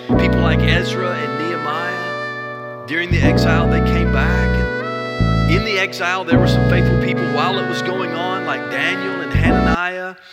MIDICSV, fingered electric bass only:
0, 0, Header, 1, 2, 480
1, 0, Start_track
1, 0, Tempo, 779221
1, 74, Time_signature, 4, 2, 24, 8
1, 6004, End_track
2, 0, Start_track
2, 0, Title_t, "Fingered electric bass"
2, 0, Program_c, 0, 33
2, 86, Note_on_c, 0, 35, 87
2, 454, Note_off_c, 0, 35, 0
2, 1915, Note_on_c, 0, 30, 85
2, 1993, Note_off_c, 0, 30, 0
2, 1998, Note_on_c, 0, 35, 84
2, 2223, Note_off_c, 0, 35, 0
2, 2239, Note_on_c, 0, 35, 82
2, 2847, Note_off_c, 0, 35, 0
2, 3203, Note_on_c, 0, 33, 101
2, 3426, Note_off_c, 0, 33, 0
2, 3917, Note_on_c, 0, 35, 88
2, 4290, Note_off_c, 0, 35, 0
2, 5756, Note_on_c, 0, 30, 88
2, 5833, Note_off_c, 0, 30, 0
2, 5842, Note_on_c, 0, 35, 89
2, 6004, Note_off_c, 0, 35, 0
2, 6004, End_track
0, 0, End_of_file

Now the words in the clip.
People like Ezra and Nehemiah during the exile they came back and In the exile, there were some faithful people while it was going on, like Daniel and Hananiah,